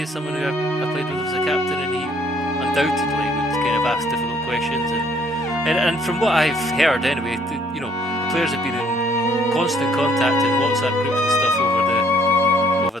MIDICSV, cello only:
0, 0, Header, 1, 2, 480
1, 0, Start_track
1, 0, Key_signature, -6, "minor"
1, 0, Tempo, 993377
1, 50, Time_signature, 4, 2, 24, 8
1, 1010, Tempo, 963082
1, 3410, Tempo, 938967
1, 4850, Tempo, 923077
1, 6498, End_track
2, 0, Start_track
2, 0, Title_t, "Cello"
2, 0, Program_c, 0, 42
2, 46, Note_on_c, 0, 51, 38
2, 531, Note_on_c, 0, 42, 41
2, 538, Note_off_c, 0, 51, 0
2, 1003, Note_off_c, 0, 42, 0
2, 1006, Note_on_c, 0, 41, 45
2, 1485, Note_on_c, 0, 38, 38
2, 1492, Note_off_c, 0, 41, 0
2, 1967, Note_off_c, 0, 38, 0
2, 1970, Note_on_c, 0, 39, 44
2, 3388, Note_off_c, 0, 39, 0
2, 3410, Note_on_c, 0, 41, 39
2, 3877, Note_off_c, 0, 41, 0
2, 3886, Note_on_c, 0, 42, 47
2, 4368, Note_on_c, 0, 46, 47
2, 4376, Note_off_c, 0, 42, 0
2, 4847, Note_off_c, 0, 46, 0
2, 4850, Note_on_c, 0, 44, 55
2, 5792, Note_off_c, 0, 44, 0
2, 5807, Note_on_c, 0, 42, 57
2, 6498, Note_off_c, 0, 42, 0
2, 6498, End_track
0, 0, End_of_file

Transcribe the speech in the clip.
as someone who I, I played with as a captain, and he undoubtedly would kind of ask difficult questions and and, and from what I've heard anyway, the, you know, the players have been in constant contact in WhatsApp groups and stuff over the over